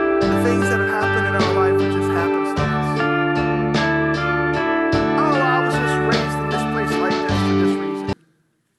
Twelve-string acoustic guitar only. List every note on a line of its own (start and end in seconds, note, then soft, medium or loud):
0.00 0.20 G3 soft
0.00 0.21 D4 soft
0.00 0.21 G4 soft
0.00 0.21 A4 soft
0.21 0.61 G2 medium
0.21 0.61 D3 medium
0.21 0.62 G3 medium
0.21 0.61 D4 medium
0.21 0.61 G4 medium
0.21 0.60 A4 medium
0.61 1.00 G3 soft
0.61 1.01 D4 soft
0.61 1.01 G4 medium
0.61 1.01 A4 medium
1.02 1.40 G3 medium
1.02 1.40 D4 medium
1.02 1.39 G4 medium
1.02 1.40 A4 medium
1.41 1.81 G2 medium
1.41 1.81 D3 medium
1.41 1.77 G3 soft
1.41 1.78 D4 medium
1.41 1.79 G4 medium
1.41 1.80 A4 medium
1.78 2.19 G3 medium
1.78 2.19 D4 medium
1.78 2.18 G4 medium
1.78 2.17 A4 medium
2.18 2.56 G3 soft
2.18 2.56 D4 soft
2.18 2.58 G4 medium
2.18 2.57 A4 medium
2.56 2.97 D3 medium
2.56 2.97 A3 loud
2.56 2.97 D4 medium
2.56 2.98 F#4 medium
2.56 2.95 A4 loud
2.96 3.35 D4 soft
2.96 3.36 A4 medium
3.35 3.74 A3 medium
3.35 3.74 D4 medium
3.35 3.73 A4 medium
3.75 4.15 D3 medium
3.75 4.13 A3 medium
3.75 4.14 D4 soft
3.75 4.15 F#4 medium
3.75 4.15 A4 medium
4.14 4.54 A3 medium
4.14 4.53 D4 medium
4.14 4.52 A4 medium
4.53 4.92 D4 soft
4.53 4.92 F#4 soft
4.53 4.93 A4 medium
4.93 5.33 D3 medium
4.93 5.33 A3 medium
4.93 5.32 D4 medium
4.93 5.33 F#4 medium
4.93 5.30 A4 medium
5.32 5.71 D4 soft
5.32 5.72 A4 medium
5.71 6.11 A3 medium
5.71 6.11 D4 medium
5.71 6.11 F#4 medium
5.71 6.10 A4 medium
6.12 6.52 D3 medium
6.12 6.50 A3 medium
6.12 6.51 D4 medium
6.12 6.51 F#4 medium
6.12 6.51 A4 medium
6.51 6.90 A3 medium
6.51 6.91 D4 medium
6.51 6.91 F#4 medium
6.51 6.90 A4 medium
6.91 7.30 D4 soft
6.91 7.31 F#4 medium
6.91 7.30 A4 medium
7.30 7.69 G2 medium
7.30 7.69 D3 medium
7.30 7.70 G3 medium
7.30 7.69 D4 medium
7.30 7.68 G4 medium
7.30 7.68 A4 medium
7.69 8.06 G3 soft
7.69 8.07 D4 soft
7.69 8.08 G4 soft
7.69 8.08 A4 medium
8.07 8.13 G3 medium
8.07 8.13 D4 medium
8.07 8.13 G4 medium
8.07 8.13 A4 medium